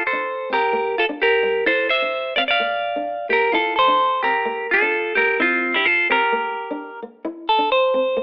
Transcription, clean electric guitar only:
0.07 0.48 A4 medium
0.07 0.52 C5 medium
0.53 0.94 G4 medium
0.53 0.99 A#4 medium
0.98 1.04 F4 medium
0.98 1.05 A4 medium
1.22 1.64 G4 medium
1.22 1.64 A#4 medium
1.66 1.88 A4 medium
1.66 1.88 C5 loud
1.89 2.33 C5 medium
1.89 2.33 E5 medium
2.36 2.41 D5 medium
2.36 2.43 F5 loud
2.48 3.25 D5 medium
2.48 3.27 F5 medium
3.30 3.51 G4 medium
3.30 3.54 A#4 medium
3.52 3.74 F4 medium
3.52 3.75 A4 medium
3.76 4.19 A4 medium
3.76 4.21 C5 medium
4.23 4.66 G4 medium
4.23 4.71 A#4 loud
4.71 5.14 F4 medium
4.71 5.17 A4 medium
5.15 5.37 G4 medium
5.15 5.38 A#4 medium
5.40 5.72 C4 medium
5.40 5.73 F4 medium
5.74 5.85 E4 medium
5.74 5.86 G4 medium
5.85 6.07 F4 medium
5.85 6.10 A4 medium
6.11 6.98 G4 medium
6.11 6.99 A#4 medium
7.49 7.71 A4 medium
7.72 8.22 C5 medium

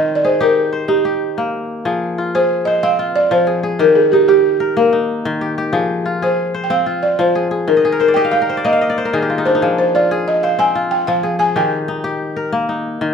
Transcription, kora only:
0.00 1.91 D#3 medium
0.00 1.24 C4 medium
0.00 0.47 F4 medium
0.24 1.11 G#4 medium
0.40 0.88 D#4 medium
0.40 1.04 G4 medium
0.73 1.91 C5 medium
0.88 2.51 D#4 medium
1.05 1.91 G4 medium
1.38 3.31 A#3 medium
1.85 3.30 F3 medium
1.85 2.34 G#4 medium
2.18 2.99 F4 medium
2.35 3.46 G#4 medium
2.67 3.86 C5 medium
2.83 4.63 C4 medium
2.99 4.50 F4 medium
3.31 3.85 F3 medium
3.47 3.63 G#4 medium
3.63 4.34 G#4 medium
3.79 5.24 D#3 medium
3.79 4.28 G4 medium
4.13 4.92 D#4 medium
4.28 5.41 G4 medium
4.60 5.87 A#4 medium
4.77 6.70 A#3 medium
4.93 6.55 D#4 medium
5.25 5.78 D#3 medium
5.41 5.57 G4 medium
5.58 6.28 G4 medium
5.73 7.18 F3 medium
5.73 6.22 G#4 medium
6.06 6.86 F4 medium
6.22 7.35 G#4 medium
6.54 7.73 C5 medium
6.70 8.50 C4 medium
6.86 8.38 F4 medium
7.19 7.72 F3 medium
7.35 7.51 G#4 medium
7.51 7.84 G#4 medium
7.68 9.12 D#3 medium
7.77 8.14 D#5 medium
7.85 8.22 G#4 medium
7.92 8.41 A#4 medium
8.00 8.49 C5 medium
8.08 8.57 D5 medium
8.16 9.20 G4 medium
8.16 8.63 D#5 medium
8.25 8.72 F5 medium
8.33 9.20 G5 medium
8.42 9.05 A#4 medium
8.49 8.97 C5 medium
8.57 8.87 D5 medium
8.64 10.58 A#3 medium
8.64 8.81 D#5 medium
8.73 9.73 F5 medium
8.81 9.52 D#5 medium
8.90 9.19 D5 medium
8.98 10.17 C5 medium
9.05 10.32 A#4 medium
9.13 9.67 D#3 medium
9.13 9.62 G#4 medium
9.22 9.68 G4 medium
9.30 9.95 F4 medium
9.38 9.54 D#4 medium
9.46 11.14 D4 medium
9.55 11.17 D#4 medium
9.62 11.07 F3 medium
9.62 10.11 G#4 medium
9.95 10.75 F4 medium
10.11 11.23 G#4 medium
10.44 11.62 C5 medium
10.59 12.39 C4 medium
10.75 12.27 F4 medium
11.08 11.61 F3 medium
11.23 11.39 G#4 medium
11.39 12.10 G#4 medium
11.56 13.00 D#3 medium
11.56 12.04 G4 medium
11.88 12.69 D#4 medium
12.04 13.14 G4 medium
12.36 13.14 A#4 medium
12.52 13.14 A#3 medium
12.69 13.14 D#4 medium
13.01 13.14 D#3 medium

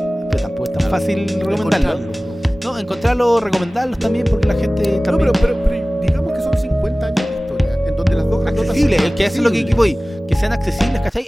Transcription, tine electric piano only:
0.00 0.75 F3 soft
0.00 0.78 A#3 soft
0.00 0.79 D#4 soft
0.00 0.80 G#4 soft
0.00 0.81 C#5 soft
0.74 3.91 F#2 medium
0.74 3.92 F3 soft
0.79 3.93 A#3 medium
0.79 3.95 D#4 medium
0.85 3.96 G#4 medium
0.85 0.91 C5 medium
0.94 4.01 C#5 medium
3.97 4.42 F#2 soft
3.97 4.41 F3 soft
3.97 4.43 A#3 medium
3.97 4.44 D#4 soft
4.01 4.45 G#4 medium
4.01 4.46 C#5 medium
4.40 8.01 C#2 medium
4.40 8.02 F3 medium
4.45 8.03 A#3 medium
4.45 8.05 D#4 medium
4.50 8.06 G#4 medium
4.50 8.07 D#5 medium
8.01 11.09 F#2 medium
8.01 11.09 F3 medium
8.06 8.15 A3 soft
8.06 11.09 D#4 medium
8.12 11.09 A#3 medium
8.12 11.09 G#4 medium
8.12 11.09 A#4 medium
10.35 10.77 G#5 medium
10.79 11.09 F5 medium

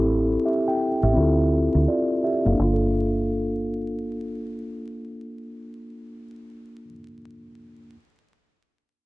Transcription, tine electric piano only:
0.00 0.63 C4 medium
0.00 0.61 E4 medium
0.00 0.45 G4 medium
0.00 0.47 A4 medium
0.46 0.67 G4 medium
0.46 0.66 E5 medium
0.68 1.01 G5 medium
1.04 1.37 G4 medium
1.04 1.37 E5 medium
1.13 2.16 C4 medium
1.13 1.87 E4 medium
1.18 1.88 F4 medium
1.18 1.89 A4 medium
1.88 2.22 F4 medium
1.88 2.21 D5 medium
2.24 2.45 G4 medium
2.24 2.45 E5 medium
2.45 6.84 A#3 medium
2.45 2.72 A4 soft
2.45 2.80 F5 medium
2.55 6.88 D4 medium
2.64 6.93 F4 medium
2.74 6.98 A4 medium

